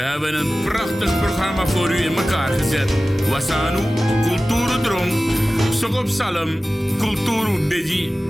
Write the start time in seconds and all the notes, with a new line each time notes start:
0.48 D#3 G3 C4 G#4
0.77 F2 F3 G#3 A#3 D#4 G4 C5, kick, ride
0.81 G#4
1.07 D#2 F3 A#3 D#4 G#4 C5 F5, kick, snare, hi-hat pedal, ride
1.26 snare
1.37 D2 D3 A#3 C4 F#4 A4 E5, kick, ride
1.56 E3 A3 D4 F#4, kick, ride
1.63 C5
1.68 A2 D3 A#3 C4 F#4 A4 D5, kick, snare, hi-hat pedal, ride
1.86 muted upright bass stroke, ride
1.98 G2 F3 A#3 C4 C#4 F4 A4 D#5, kick, ride
2.16 F3 A#3 D#4 F4 G4 C#5, snare, ride
2.27 F2 G2 F3 A#3 C#4, hi-hat pedal
2.47 A3 C#4 F4 C5, ride
2.58 C2 C3 E3 G3 A#3 C#4 E4 G4 A#4, kick, ride
2.69 snare
2.78 snare, ride
2.88 E2 C3 E3 G3 A#3 C#4 E4 A#4, kick, snare, hi-hat pedal, ride
3.07 ride
3.18 F2 F3 G#3 A#3 D#4 G4 G#4 C5, kick, ride
3.37 muted upright bass stroke
3.48 C2 F3 A#3 D#4 G#4 C5 F5, kick, snare, hi-hat pedal, ride
3.78 G#1 F3 A#3 C4 D#4 G4 G#4 D#5, kick, ride
3.97 snare, ride
4.01 D#4 C5 G5 G#5
4.08 A#1 F3 A#3 D#4 G#4, hi-hat pedal
4.27 C#4 G4 A#4 E5, muted upright bass stroke, ride
4.38 C2 F3 A#3 D#4 G#4 C5 F5, kick, ride
4.68 F1 F3 A#3 D#4 G#4, kick, snare, hi-hat pedal, ride
4.87 ride
4.98 G1 F3 A#3 D#4 G#4, kick, ride
5.17 muted upright bass stroke
5.26 G#1 F3 A#3 D#4 G#4, hi-hat pedal, mid tom
5.48 mid tom
5.57 F1 F3 A#3 D#4 G#4, snare, floor tom, crash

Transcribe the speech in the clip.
hebben een prachtig programma voor u in elkaar gezet. Wasanu, Kulturu Drong, Sokop Salem, Kulturu Deji,